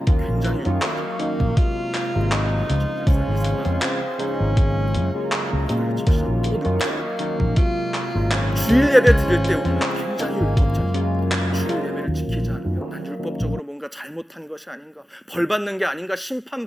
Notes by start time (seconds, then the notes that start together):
0.07 D#2 D#3 F#3 A#3 C#4 F4 D#5 F5 C#6, kick, closed hi-hat
0.28 A#1
0.44 closed hi-hat
0.65 F#2 D#3 F#3 A#3 C#4 F4, closed hi-hat
0.82 A#3, clap, closed hi-hat
1.19 D#3 F#3 A#3 C#4 D#4, closed hi-hat
1.40 A#1, kick
1.57 C3 F#3 G#3 A#3 F4 C5 A#5, kick, closed hi-hat
1.95 clap, closed hi-hat
2.15 G#1 C3 F#3 G#3 A#3 F4
2.32 D#4, clap, closed hi-hat
2.69 C#2 C#3 F3 G#3 C4 F4 G#4 C6, closed hi-hat
3.06 C#2 C#3 F3 G#3 C#4 F4 C5, kick, closed hi-hat
3.28 G#1
3.44 closed hi-hat
3.64 F2 C#3 F3 G#3 C4 F4, closed hi-hat
3.82 C4, clap, closed hi-hat
4.19 C#3 F3 G#3 C#4 D#4 C5, closed hi-hat
4.40 G#1
4.56 C#3 F#3 G#3 A#3 F4 A#5, kick, closed hi-hat
4.94 F#2, closed hi-hat
5.14 C#3 F#3 G#3 A#3 F4
5.32 clap, closed hi-hat
5.53 C#2
5.69 A#2 C#3 F#3 G#3 A#3 F4, closed hi-hat
6.06 D#2 D#3 F#3 A#3 C#4 F4 D#5 F5 C#6, kick, closed hi-hat
6.28 A#1
6.44 closed hi-hat
6.64 F#2 D#3 F#3 A#3 C#4 F4, closed hi-hat
6.82 A#3, clap, closed hi-hat
6.89 G#3
6.97 A#3
7.19 D#3 F#3 A#3 C#4 D#4, closed hi-hat
7.40 A#1, kick
7.56 C3 F#3 G#3 A#3 F4 C5 F5 A#5, kick, closed hi-hat
7.94 clap, closed hi-hat
8.14 G#1 A#2 F#3 G#3 A#3 F4
8.32 C#4, clap, closed hi-hat
8.69 C#2 C#3 F3 G#3 F4 C5 G#5, closed hi-hat
9.06 C#2 C#3 F3 G#3 C#4 F4 C5, kick, closed hi-hat
9.28 G#1
9.44 closed hi-hat
9.64 F2 C#3 F3 G#3 C4 F4, closed hi-hat
9.82 C4, clap, closed hi-hat
10.19 C#3 F3 G#3 A#3 C4 D#4, closed hi-hat
10.40 G#1
10.56 C#3 F#3 G#3 A#3 F4 A#4 F5, kick, closed hi-hat
10.78 F#2
10.94 C#3 F#3 G#3 A#3 F4, closed hi-hat
11.32 clap, closed hi-hat
11.52 C#3 F#3 G#3 A#3 F4
11.69 C#3 F#3 G#3 A#3 F4, closed hi-hat
12.07 D#2 D#3 F#3 A#3 C#4 F4 D#5 F5 C#6
12.27 A#1
12.64 F#2 D#3 F#3 A#3 C#4 F4
12.76 C4
12.82 A#3, clap
13.19 D#3 F#3 A#3 C#4 D#4
13.40 A#1
13.56 C3 F#3 G#3 F4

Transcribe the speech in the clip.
굉장히 율법적입니다. 오늘 저 집사 이상한 옷 입고 왔네. 오늘 저 집사 또 늦게 왔네. 주일 예배 드릴 때 우리는 굉장히 율법적입니다. 주일 예배를 지키지 않으면 난 율법적으로 뭔가 잘못한 것이 아닌가, 벌 받는 게 아닌가, 심판